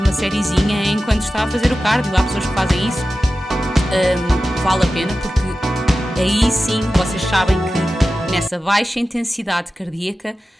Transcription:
<<
  \new Staff \with { instrumentName = "Analog synth pad" } { \time 4/4 \key b \minor \tempo 4 = 113 << { <d'' fis'''>1 | <b' d'''>1~ | <b' d'''>1 | <cis'' e'''>1 | } \\ { <fis'' a''>1~ | <fis'' a''>1~ | <fis'' a''>1 | <e'' a''>1 | } >> }
  \new Staff \with { instrumentName = "Grand piano" } { \time 4/4 \key b \minor r1 | <a b d' fis'>2~ <a b d' fis'>8 <a b d' fis'>8 r4 | <a b d' fis'>2~ <a b d' fis'>8 <a b d' fis'>4. | <a cis' e' a'>2~ <a cis' e' a'>8 <a cis' e' a'>8 r4 | }
  \new Staff \with { instrumentName = "Analog polysynth" } { \time 4/4 \key b \minor r1 | r1 | r1 | r4. <a a'>8 <fis fis'>8 <e e'>8 <e e'>8. r16 | }
  \new Staff \with { instrumentName = "Analog synth bass" } { \clef bass \time 4/4 \key b \minor d,16 d,16 d,16 d,16 d,16 r16 d,16 r16 d,,16 r16 d,16 r16 d,16 r16 d,16 r16 | b,,16 b,,16 fis,,16 b,,16 b,,16 r16 b,,16 r16 fis,,16 r16 fis,,16 r16 b,,16 r16 b,,16 r16 | b,,16 b,,16 b,,16 b,,16 b,,16 r16 b,,16 r16 fis,,16 r16 b,,16 r16 b,,16 r16 b,,16 r16 | a,,16 a,,16 a,16 a,,16 a,,16 r16 a,,16 r16 e,16 r16 e,16 r16 a,,16 r16 a,,16 r16 | }
  \new DrumStaff \with { instrumentName = "Drums" } \drummode { \time 4/4 <hh bd>16 <hh sn>16 hh16 hh16 <hc hh bd sn>8 hh16 hh16 <hh bd>8 hh16 hh16 <hc hh bd sn>8 hh16 hh16 | <hh bd>16 hh16 hh16 hh16 <hc hh bd sn>8 hh16 hh16 <hh bd>8 hh16 hh16 <hc hh bd sn>8 hh16 hh16 | <hh bd>16 <hh sn>16 hh16 hh16 <hc hh bd sn>8 hh16 hh16 <hh bd>8 hh16 hh16 <hc hh bd sn>8 hh16 hh16 | <hh bd>16 hh16 hh16 hh16 <hc hh bd sn>8 hh16 hh16 <hh bd>8 hh16 hh16 <hc hh bd sn>8 hh16 hh16 | }
>>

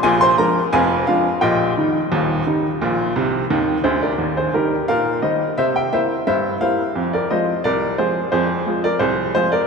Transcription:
<<
  \new Staff \with { instrumentName = "Upright piano" } { \time 2/4 \key ees \major \tempo 4 = 87 <aes' aes''>16 <c'' c'''>16 <bes' bes''>8 <aes' f'' aes''>8 <f' f''>8 | <g' ees'' g''>2~ | <g' ees'' g''>4 r8 <aes' c''>16 <bes' d''>16~ | <bes' d''>16 <aes' c''>16 <g' bes'>8 <bes' f''>8 <c'' ees''>8 |
<c'' e''>16 <e'' g''>16 <c'' e''>8 <c'' e''>8 <c'' f''>8~ | <c'' f''>16 <bes' d''>16 <c'' ees''>8 <bes' d''>8 <aes' c''>8 | <aes' c''>8. <bes' d''>16 <aes' c''>8 <aes' c''>16 <bes' d''>16 | }
  \new Staff \with { instrumentName = "Upright piano" } { \clef bass \time 2/4 \key ees \major <bes,, bes,>8 <f aes d'>8 <f,, f,>8 <f aes d'>8 | <bes,, bes,>8 <ees g ees'>8 <ees,, ees,>8 <ees g ees'>8 | <bes,, bes,>8 <c, c>8 <ees, ees>8 <d, d>8 | ees,8 <ees g ees'>8 bes,8 <ees g ees'>8 |
c8 <g bes e'>8 g,8 <g bes e'>8 | f,8 <f aes f'>8 c,8 <f aes f'>8 | f,8 <f aes f'>8 c,8 <f aes f'>8 | }
>>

